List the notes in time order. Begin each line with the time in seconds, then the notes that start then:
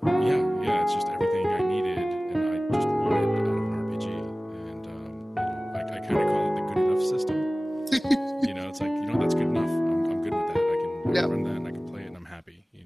0.02 D#3 A#3 C#4
0.07 F#3 F#4 F5
0.67 G#4
1.20 A#4
1.44 G#4
1.59 F#4
1.97 F4
2.35 D#4
2.69 D#3 A#3 C#4 F#4 F5
2.73 G#4
3.06 A2 A3 C#4
3.11 G4 B4
5.37 F#5
5.75 E5
6.10 D#3 G#3 F#4
6.14 G#4 A#4 B4 C#5
6.76 F#4
7.29 D#4
8.04 C#4
8.80 D4
9.13 E3 B3 D4
9.18 F#4 G#4
9.56 E4
10.32 G#4
10.55 A#4
11.05 E3 B3 D4 F#4 G#4
11.15 A#4